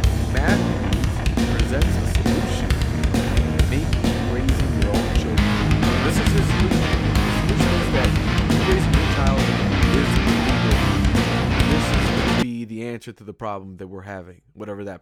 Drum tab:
HH |o---o---o---o---|o---o---o---o---|o---o---o---o---|o---o---o---o---|
SD |----o-------o---|----o-------o---|----o-------o---|----o-------o---|
BD |o--o----oo-o--o-|o--o----oo-o--o-|o--o----oo-o--o-|o--o----oo-o--o-|

HH |o---o---o---o---|o---o---o---o---|o---o---o-------|
SD |----o-------o---|----o-------o---|----o-------oooo|
BD |o--o----oo-o--o-|o--o----oo-o--o-|o--o----oo-o----|